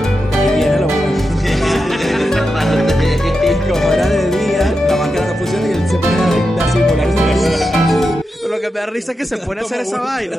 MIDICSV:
0, 0, Header, 1, 5, 480
1, 0, Start_track
1, 0, Key_signature, 1, "major"
1, 0, Tempo, 284765
1, 86, Time_signature, 4, 2, 24, 8
1, 13852, End_track
2, 0, Start_track
2, 0, Title_t, "Resonator guitar played with a steel bar"
2, 0, Program_c, 0, 25
2, 75, Note_on_c, 0, 71, 84
2, 313, Note_off_c, 0, 71, 0
2, 313, Note_on_c, 0, 72, 87
2, 532, Note_off_c, 0, 72, 0
2, 539, Note_on_c, 0, 74, 89
2, 797, Note_off_c, 0, 74, 0
2, 804, Note_on_c, 0, 75, 112
2, 1016, Note_off_c, 0, 75, 0
2, 1022, Note_on_c, 0, 74, 87
2, 1183, Note_off_c, 0, 74, 0
2, 2468, Note_on_c, 0, 69, 72
2, 2725, Note_off_c, 0, 69, 0
2, 2730, Note_on_c, 0, 66, 71
2, 2941, Note_off_c, 0, 66, 0
2, 2947, Note_on_c, 0, 67, 74
2, 3202, Note_on_c, 0, 69, 99
2, 3205, Note_off_c, 0, 67, 0
2, 3430, Note_off_c, 0, 69, 0
2, 3430, Note_on_c, 0, 71, 81
2, 3682, Note_on_c, 0, 72, 78
2, 3686, Note_off_c, 0, 71, 0
2, 3898, Note_off_c, 0, 72, 0
2, 3904, Note_on_c, 0, 73, 104
2, 4153, Note_off_c, 0, 73, 0
2, 4160, Note_on_c, 0, 71, 84
2, 4387, Note_off_c, 0, 71, 0
2, 4404, Note_on_c, 0, 69, 72
2, 4645, Note_off_c, 0, 69, 0
2, 4652, Note_on_c, 0, 67, 80
2, 4863, Note_on_c, 0, 69, 86
2, 4873, Note_off_c, 0, 67, 0
2, 5123, Note_off_c, 0, 69, 0
2, 5140, Note_on_c, 0, 71, 104
2, 5358, Note_off_c, 0, 71, 0
2, 5386, Note_on_c, 0, 73, 84
2, 5625, Note_off_c, 0, 73, 0
2, 5635, Note_on_c, 0, 74, 102
2, 5845, Note_off_c, 0, 74, 0
2, 5870, Note_on_c, 0, 71, 78
2, 6098, Note_off_c, 0, 71, 0
2, 6105, Note_on_c, 0, 72, 90
2, 6320, Note_off_c, 0, 72, 0
2, 6336, Note_on_c, 0, 74, 92
2, 6580, Note_off_c, 0, 74, 0
2, 6593, Note_on_c, 0, 75, 109
2, 6805, Note_off_c, 0, 75, 0
2, 6824, Note_on_c, 0, 74, 80
2, 7065, Note_off_c, 0, 74, 0
2, 7077, Note_on_c, 0, 67, 61
2, 7287, Note_off_c, 0, 67, 0
2, 7287, Note_on_c, 0, 71, 70
2, 7536, Note_off_c, 0, 71, 0
2, 7553, Note_on_c, 0, 74, 84
2, 7770, Note_off_c, 0, 74, 0
2, 7770, Note_on_c, 0, 76, 97
2, 8018, Note_off_c, 0, 76, 0
2, 8034, Note_on_c, 0, 74, 90
2, 8237, Note_on_c, 0, 72, 75
2, 8246, Note_off_c, 0, 74, 0
2, 8488, Note_off_c, 0, 72, 0
2, 8495, Note_on_c, 0, 71, 86
2, 8698, Note_off_c, 0, 71, 0
2, 8705, Note_on_c, 0, 69, 94
2, 9162, Note_off_c, 0, 69, 0
2, 9700, Note_on_c, 0, 69, 73
2, 9943, Note_off_c, 0, 69, 0
2, 9944, Note_on_c, 0, 71, 79
2, 10139, Note_off_c, 0, 71, 0
2, 10145, Note_on_c, 0, 72, 81
2, 10406, Note_off_c, 0, 72, 0
2, 10420, Note_on_c, 0, 73, 102
2, 10632, Note_off_c, 0, 73, 0
2, 10638, Note_on_c, 0, 72, 96
2, 10896, Note_off_c, 0, 72, 0
2, 10896, Note_on_c, 0, 71, 95
2, 11117, Note_off_c, 0, 71, 0
2, 11125, Note_on_c, 0, 72, 85
2, 11375, Note_off_c, 0, 72, 0
2, 11390, Note_on_c, 0, 74, 100
2, 11593, Note_off_c, 0, 74, 0
2, 11600, Note_on_c, 0, 76, 99
2, 11853, Note_off_c, 0, 76, 0
2, 11876, Note_on_c, 0, 67, 75
2, 12071, Note_on_c, 0, 72, 77
2, 12087, Note_off_c, 0, 67, 0
2, 12328, Note_off_c, 0, 72, 0
2, 12338, Note_on_c, 0, 76, 110
2, 12547, Note_off_c, 0, 76, 0
2, 12567, Note_on_c, 0, 76, 95
2, 12813, Note_off_c, 0, 76, 0
2, 12819, Note_on_c, 0, 78, 104
2, 13024, Note_off_c, 0, 78, 0
2, 13031, Note_on_c, 0, 79, 84
2, 13287, Note_off_c, 0, 79, 0
2, 13299, Note_on_c, 0, 80, 104
2, 13517, Note_off_c, 0, 80, 0
2, 13524, Note_on_c, 0, 78, 98
2, 13852, Note_off_c, 0, 78, 0
2, 13852, End_track
3, 0, Start_track
3, 0, Title_t, "Mandolin"
3, 0, Program_c, 1, 25
3, 541, Note_on_c, 1, 59, 85
3, 550, Note_on_c, 1, 67, 79
3, 558, Note_on_c, 1, 74, 84
3, 562, Note_on_c, 1, 79, 100
3, 716, Note_off_c, 1, 59, 0
3, 721, Note_off_c, 1, 67, 0
3, 725, Note_off_c, 1, 74, 0
3, 727, Note_off_c, 1, 79, 0
3, 1496, Note_on_c, 1, 59, 89
3, 1500, Note_on_c, 1, 67, 85
3, 1508, Note_on_c, 1, 74, 96
3, 1510, Note_on_c, 1, 79, 102
3, 1674, Note_off_c, 1, 59, 0
3, 1676, Note_off_c, 1, 67, 0
3, 1679, Note_off_c, 1, 74, 0
3, 1680, Note_off_c, 1, 79, 0
3, 10152, Note_on_c, 1, 60, 81
3, 10160, Note_on_c, 1, 65, 92
3, 10164, Note_on_c, 1, 72, 100
3, 10172, Note_on_c, 1, 81, 97
3, 10323, Note_off_c, 1, 60, 0
3, 10328, Note_off_c, 1, 65, 0
3, 10330, Note_off_c, 1, 72, 0
3, 10333, Note_off_c, 1, 81, 0
3, 11119, Note_on_c, 1, 60, 90
3, 11127, Note_on_c, 1, 65, 96
3, 11132, Note_on_c, 1, 72, 94
3, 11137, Note_on_c, 1, 81, 88
3, 11287, Note_off_c, 1, 60, 0
3, 11291, Note_off_c, 1, 65, 0
3, 11293, Note_off_c, 1, 72, 0
3, 11296, Note_off_c, 1, 81, 0
3, 12077, Note_on_c, 1, 60, 93
3, 12081, Note_on_c, 1, 64, 96
3, 12087, Note_on_c, 1, 72, 93
3, 12092, Note_on_c, 1, 79, 95
3, 12246, Note_off_c, 1, 60, 0
3, 12248, Note_off_c, 1, 64, 0
3, 12251, Note_off_c, 1, 72, 0
3, 12253, Note_off_c, 1, 79, 0
3, 13041, Note_on_c, 1, 60, 96
3, 13047, Note_on_c, 1, 64, 88
3, 13048, Note_on_c, 1, 72, 103
3, 13054, Note_on_c, 1, 79, 90
3, 13207, Note_off_c, 1, 60, 0
3, 13210, Note_off_c, 1, 64, 0
3, 13211, Note_off_c, 1, 72, 0
3, 13214, Note_off_c, 1, 79, 0
3, 13852, End_track
4, 0, Start_track
4, 0, Title_t, "Steel-string acoustic guitar"
4, 0, Program_c, 2, 25
4, 65, Note_on_c, 2, 43, 97
4, 541, Note_on_c, 2, 50, 89
4, 551, Note_on_c, 2, 55, 97
4, 565, Note_on_c, 2, 59, 101
4, 569, Note_on_c, 2, 67, 103
4, 794, Note_off_c, 2, 67, 0
4, 799, Note_off_c, 2, 50, 0
4, 805, Note_off_c, 2, 55, 0
4, 811, Note_off_c, 2, 59, 0
4, 814, Note_on_c, 2, 67, 63
4, 843, Note_on_c, 2, 59, 51
4, 990, Note_off_c, 2, 43, 0
4, 1032, Note_off_c, 2, 67, 0
4, 1039, Note_on_c, 2, 50, 97
4, 1047, Note_off_c, 2, 59, 0
4, 1492, Note_off_c, 2, 50, 0
4, 1512, Note_on_c, 2, 50, 91
4, 1520, Note_on_c, 2, 55, 87
4, 1533, Note_on_c, 2, 59, 92
4, 1543, Note_on_c, 2, 67, 98
4, 1976, Note_off_c, 2, 50, 0
4, 1980, Note_off_c, 2, 55, 0
4, 1986, Note_off_c, 2, 59, 0
4, 1991, Note_off_c, 2, 67, 0
4, 2009, Note_on_c, 2, 43, 102
4, 2477, Note_on_c, 2, 50, 86
4, 2486, Note_on_c, 2, 55, 92
4, 2498, Note_on_c, 2, 59, 92
4, 2500, Note_on_c, 2, 67, 96
4, 2922, Note_off_c, 2, 43, 0
4, 2938, Note_off_c, 2, 50, 0
4, 2943, Note_off_c, 2, 55, 0
4, 2949, Note_off_c, 2, 59, 0
4, 2950, Note_off_c, 2, 67, 0
4, 2959, Note_on_c, 2, 50, 90
4, 3391, Note_off_c, 2, 50, 0
4, 3412, Note_on_c, 2, 50, 84
4, 3423, Note_on_c, 2, 55, 86
4, 3433, Note_on_c, 2, 59, 90
4, 3437, Note_on_c, 2, 67, 90
4, 3886, Note_off_c, 2, 50, 0
4, 3892, Note_off_c, 2, 55, 0
4, 3897, Note_off_c, 2, 59, 0
4, 3899, Note_off_c, 2, 67, 0
4, 3915, Note_on_c, 2, 45, 92
4, 4388, Note_on_c, 2, 52, 96
4, 4399, Note_on_c, 2, 57, 93
4, 4413, Note_on_c, 2, 61, 97
4, 4416, Note_on_c, 2, 64, 97
4, 4836, Note_off_c, 2, 45, 0
4, 4854, Note_off_c, 2, 52, 0
4, 4860, Note_off_c, 2, 57, 0
4, 4866, Note_off_c, 2, 61, 0
4, 4868, Note_off_c, 2, 64, 0
4, 4880, Note_on_c, 2, 47, 101
4, 5340, Note_off_c, 2, 47, 0
4, 5358, Note_on_c, 2, 45, 89
4, 5820, Note_off_c, 2, 45, 0
4, 5843, Note_on_c, 2, 43, 94
4, 6305, Note_on_c, 2, 50, 95
4, 6320, Note_on_c, 2, 55, 95
4, 6330, Note_on_c, 2, 59, 106
4, 6334, Note_on_c, 2, 67, 102
4, 6560, Note_off_c, 2, 67, 0
4, 6562, Note_off_c, 2, 50, 0
4, 6570, Note_off_c, 2, 55, 0
4, 6574, Note_off_c, 2, 59, 0
4, 6580, Note_on_c, 2, 67, 61
4, 6601, Note_on_c, 2, 59, 52
4, 6760, Note_off_c, 2, 43, 0
4, 6794, Note_on_c, 2, 50, 94
4, 6796, Note_off_c, 2, 67, 0
4, 6806, Note_off_c, 2, 59, 0
4, 7247, Note_off_c, 2, 50, 0
4, 7267, Note_on_c, 2, 50, 75
4, 7285, Note_on_c, 2, 55, 98
4, 7293, Note_on_c, 2, 59, 94
4, 7299, Note_on_c, 2, 67, 90
4, 7735, Note_off_c, 2, 50, 0
4, 7744, Note_off_c, 2, 55, 0
4, 7748, Note_off_c, 2, 59, 0
4, 7751, Note_off_c, 2, 67, 0
4, 7764, Note_on_c, 2, 50, 91
4, 8218, Note_off_c, 2, 50, 0
4, 8238, Note_on_c, 2, 50, 103
4, 8248, Note_on_c, 2, 57, 87
4, 8259, Note_on_c, 2, 62, 94
4, 8273, Note_on_c, 2, 66, 98
4, 8477, Note_off_c, 2, 66, 0
4, 8489, Note_off_c, 2, 50, 0
4, 8494, Note_off_c, 2, 57, 0
4, 8497, Note_on_c, 2, 66, 65
4, 8500, Note_off_c, 2, 62, 0
4, 8531, Note_on_c, 2, 62, 51
4, 8715, Note_off_c, 2, 66, 0
4, 8719, Note_on_c, 2, 45, 90
4, 8732, Note_off_c, 2, 62, 0
4, 9199, Note_on_c, 2, 50, 84
4, 9211, Note_on_c, 2, 57, 91
4, 9214, Note_on_c, 2, 62, 90
4, 9229, Note_on_c, 2, 66, 100
4, 9444, Note_off_c, 2, 66, 0
4, 9450, Note_off_c, 2, 50, 0
4, 9456, Note_off_c, 2, 57, 0
4, 9457, Note_off_c, 2, 62, 0
4, 9464, Note_on_c, 2, 66, 67
4, 9489, Note_on_c, 2, 62, 48
4, 9639, Note_off_c, 2, 45, 0
4, 9679, Note_off_c, 2, 66, 0
4, 9679, Note_on_c, 2, 41, 94
4, 9691, Note_off_c, 2, 62, 0
4, 10162, Note_on_c, 2, 53, 85
4, 10181, Note_on_c, 2, 57, 96
4, 10189, Note_on_c, 2, 60, 98
4, 10190, Note_on_c, 2, 65, 106
4, 10599, Note_off_c, 2, 41, 0
4, 10623, Note_off_c, 2, 53, 0
4, 10632, Note_off_c, 2, 57, 0
4, 10636, Note_off_c, 2, 60, 0
4, 10636, Note_off_c, 2, 65, 0
4, 10637, Note_on_c, 2, 45, 97
4, 11101, Note_off_c, 2, 45, 0
4, 11132, Note_on_c, 2, 47, 86
4, 11588, Note_off_c, 2, 47, 0
4, 11614, Note_on_c, 2, 48, 92
4, 12085, Note_on_c, 2, 52, 86
4, 12099, Note_on_c, 2, 55, 97
4, 12109, Note_on_c, 2, 60, 94
4, 12116, Note_on_c, 2, 64, 90
4, 12526, Note_off_c, 2, 48, 0
4, 12544, Note_off_c, 2, 52, 0
4, 12551, Note_off_c, 2, 55, 0
4, 12556, Note_off_c, 2, 60, 0
4, 12559, Note_off_c, 2, 64, 0
4, 12571, Note_on_c, 2, 43, 96
4, 13033, Note_on_c, 2, 52, 98
4, 13039, Note_on_c, 2, 55, 92
4, 13052, Note_on_c, 2, 60, 90
4, 13059, Note_on_c, 2, 64, 108
4, 13268, Note_off_c, 2, 64, 0
4, 13286, Note_off_c, 2, 52, 0
4, 13289, Note_off_c, 2, 55, 0
4, 13289, Note_on_c, 2, 64, 60
4, 13296, Note_off_c, 2, 60, 0
4, 13318, Note_on_c, 2, 60, 51
4, 13484, Note_off_c, 2, 43, 0
4, 13510, Note_off_c, 2, 64, 0
4, 13520, Note_on_c, 2, 50, 94
4, 13525, Note_off_c, 2, 60, 0
4, 13852, Note_off_c, 2, 50, 0
4, 13852, End_track
5, 0, Start_track
5, 0, Title_t, "Upright bass"
5, 0, Program_c, 3, 32
5, 78, Note_on_c, 3, 31, 89
5, 835, Note_off_c, 3, 31, 0
5, 1033, Note_on_c, 3, 38, 84
5, 1792, Note_off_c, 3, 38, 0
5, 1982, Note_on_c, 3, 31, 101
5, 2745, Note_off_c, 3, 31, 0
5, 2943, Note_on_c, 3, 38, 86
5, 3707, Note_off_c, 3, 38, 0
5, 3914, Note_on_c, 3, 33, 94
5, 4673, Note_off_c, 3, 33, 0
5, 4872, Note_on_c, 3, 28, 90
5, 5632, Note_off_c, 3, 28, 0
5, 5832, Note_on_c, 3, 31, 98
5, 6593, Note_off_c, 3, 31, 0
5, 6800, Note_on_c, 3, 38, 95
5, 7558, Note_off_c, 3, 38, 0
5, 7758, Note_on_c, 3, 38, 89
5, 8517, Note_off_c, 3, 38, 0
5, 8721, Note_on_c, 3, 33, 90
5, 9479, Note_off_c, 3, 33, 0
5, 9680, Note_on_c, 3, 41, 91
5, 10061, Note_off_c, 3, 41, 0
5, 10166, Note_on_c, 3, 31, 88
5, 10575, Note_off_c, 3, 31, 0
5, 10648, Note_on_c, 3, 33, 84
5, 11056, Note_off_c, 3, 33, 0
5, 11130, Note_on_c, 3, 35, 91
5, 11537, Note_off_c, 3, 35, 0
5, 11613, Note_on_c, 3, 36, 91
5, 12365, Note_off_c, 3, 36, 0
5, 12563, Note_on_c, 3, 31, 96
5, 13319, Note_off_c, 3, 31, 0
5, 13525, Note_on_c, 3, 38, 91
5, 13852, Note_off_c, 3, 38, 0
5, 13852, End_track
0, 0, End_of_file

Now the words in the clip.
Porque aquí viene lo bueno. Y, Esta parte. y como era de día, la máscara no funciona y él se pone a, a simular. Pero lo que me da risa es que se pone a hacer esa vaina.